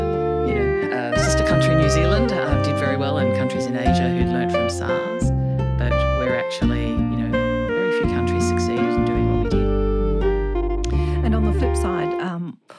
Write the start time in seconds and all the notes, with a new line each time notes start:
Already playing: D2 G3 F4 A4
0.13 D4
0.48 G3 G4
0.82 D4
1.12 C3 D#4 D#5
1.16 C2
1.23 D#5 F5
1.50 C2 C4
1.82 G3 G4
2.17 C4 C5
2.25 A#4 C5
2.45 D#5
2.51 G2 D#4 D5
2.86 C4
3.19 G3 C5
3.55 C4
3.86 F2 F3 F4
4.20 F2 A4
4.54 C4 D5
4.89 A4 C5
5.22 C2 C4
5.59 A4
5.91 C4 D5
6.26 A4 C5
6.62 A#1 A#3 D4
6.97 A#1 A#3
7.32 A#3 C5
7.68 A#3 A#4
8.03 F2 A#3 F4
8.40 A#3
8.76 A#3 D4 F4
8.97 A#1
9.15 A1 A#3
9.34 G1
9.44 A#4
9.50 G1 G3 D4 A4
10.21 F4 G4 A#4
10.55 F4
10.62 F4
10.69 F4
10.77 F4
10.84 F4
10.91 D2 D3 F4
10.98 F4
11.06 F4
11.15 F4
11.23 F4
11.30 F4
11.37 F4
11.42 F4
11.54 G4
11.58 F4 G4 A#4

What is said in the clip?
you know, uh, sister country New Zealand uh, did very well, and countries in Asia who'd learnt from SARS. But we're actually, you know, very few countries succeeded in doing what we did. Mm. And on the flip side, um,